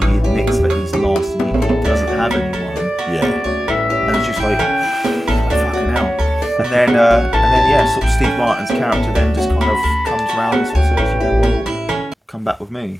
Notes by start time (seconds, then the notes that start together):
Already playing: C#5
0.00 A1 E3 G3 C#4 E4, high bongo, high conga, high timbale, claves
0.23 G3 C#4 E4 G4, high bongo, high conga
0.35 A1
0.47 high bongo, high conga, high timbale, low timbale
0.58 E2
0.70 C#5, high conga, high timbale
0.93 G4, muted nylon-string guitar stroke, high bongo, high conga, low conga, high timbale, claves
1.04 E2
1.16 E4, high bongo, high conga
1.27 E2
1.39 E3 G3 C#4 E4, high bongo, high conga
1.50 A1, low timbale
1.61 G3 C#4 E4 A4, low bongo, high conga, claves
1.70 low timbale
1.84 D2 D3 A3 C#4 D4 F#4 D5, cowbell, high conga, low agogo
2.07 A3 C#4 F#4, high conga
2.19 D2
2.31 C#5, cowbell, high conga, low timbale, low agogo, claves
2.53 D2 A4, low agogo
2.76 D5, muted nylon-string guitar stroke, cowbell, high conga
2.99 F#4, high conga, low agogo
3.22 D3 A3 C#4 F#4 D5, cowbell, high conga, low timbale, low agogo, claves
3.44 D2 A3 C#4 F#4 C#5, high conga
3.68 A1 E3 G3 C#4 E4 E5, cowbell, high conga, low agogo, claves
3.90 G3 C#4 E4 G4, high conga
4.02 A1
4.14 C#5, cowbell, high conga, low timbale, low agogo
4.36 A1 E4, cowbell, high conga, low agogo
4.40 G5
4.59 C#4, muted nylon-string guitar stroke, cowbell, high conga, low conga, low agogo, claves
4.83 E4, high conga
5.04 E3 G3 C#4 E4, cowbell, high conga, low timbale, low agogo
5.27 A1 G3 C#4 E4 A4, high conga, low agogo, claves
5.50 D2 D3 A3 C#4 D4 F#4 D5, cowbell, high conga, low agogo
5.73 A3 C#4 F#4, high conga
5.85 D2
5.96 C#5, cowbell, high conga, low timbale, low agogo, claves
6.19 D2 A4, low agogo
6.41 D5, muted nylon-string guitar stroke, cowbell, high conga
6.64 F#4, high conga, low agogo
6.87 D3 A3 C#4 F#4 F#5, cowbell, high conga, low timbale, low agogo, claves
7.10 A#1 A3 C#4 F#4 C#5, high conga
7.33 A1 E3 G3 C#4 E4 A5, cowbell, high conga, low agogo, claves
7.56 G3 C#4 E4 G4, high conga
7.67 A1
7.79 C#5, cowbell, high conga, low timbale, low agogo
8.01 A1 E4 G5, cowbell, high conga, low agogo
8.24 C#4, muted nylon-string guitar stroke, cowbell, high conga, low conga, low agogo, claves
8.47 E4, high conga
8.69 E3 G3 C#4 E4, cowbell, high conga, low timbale, low agogo
8.92 A1 G3 C#4 E4 A4, high conga, low agogo, claves
9.14 D2 D3 A3 C#4 D4 F#4, cowbell, high conga, low agogo
9.37 A3 C#4 F#4, high conga
9.49 D2
9.61 B5, cowbell, high conga, low timbale, low agogo, claves
9.83 D2 A4, low agogo
10.06 D5 A5, muted nylon-string guitar stroke, cowbell, high conga
10.29 F#4, high conga, low agogo
10.52 D3 A3 C#4 F#4 F#5, cowbell, high conga, low timbale, low agogo, claves
10.70 A5
10.74 D2 A3 C#4 F#4 C#5 G5, high conga
10.97 A1 E3 G3 C#4 E4, cowbell, high conga, low agogo, claves
11.20 G3 C#4 E4 G4, high conga
11.31 A1
11.43 C#5, cowbell, high conga, low timbale, low agogo
11.66 A1 E4, cowbell, high conga, low agogo
11.88 C#4, muted nylon-string guitar stroke, cowbell, high conga, low conga, low agogo, claves